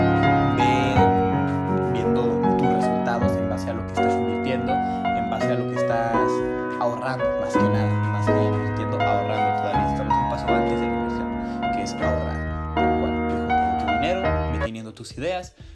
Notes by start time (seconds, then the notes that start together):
Already playing: C#2 G#2 C#3 F3 D#5 F5 F#5 G#5
0.23 C#3 F5
0.60 G#5
0.95 F#2 A#4 F#5
1.32 C#3
1.69 F#3
2.05 A#3
2.43 F#3 G#5
2.63 F#5
2.83 D#5
3.21 F#2 C#5
3.96 A#3 C#4 F#4 F5
4.68 F#5
5.05 F5
5.41 B2 D#5
5.76 C#5
6.13 B3 D#4 F#4 B4
7.19 C#5
7.54 G#2 B4
8.27 B3 D#4 G#4 D#5
9.00 F5
9.37 F#5
9.74 C#2 G#5
10.10 A#5
10.48 A#3 C#4 F4 F5
11.63 F5
12.01 D#2 D#5
12.76 A#3 D#4 F#4 F5
13.50 F#5
13.88 F5
14.24 D#2 D#5
14.61 C#5